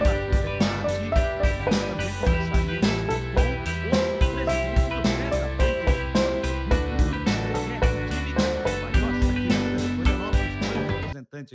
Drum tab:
HH |x-x-x-x-x-x-x-o-|x-x-x-x-x-x-x-x-|x-x-x-x-x-x-x-x-|x-x-x-x-x-x-x-x-|
SD |----o-------o---|----o-------o---|----o-------o---|----o-------o---|
T1 |----------------|----------------|----------------|----------------|
T2 |----------------|----------------|----------------|----------------|
FT |----------------|----------------|----------------|----------------|
BD |o-o-----o-o-----|o-o-----o-----o-|--o-----o-o-----|o-o-----o-------|

HH |x-x-x-x-x-x-----|
SD |----o-o-----o---|
T1 |-------------o--|
T2 |--------------o-|
FT |---------------o|
BD |o-o-----o-o-----|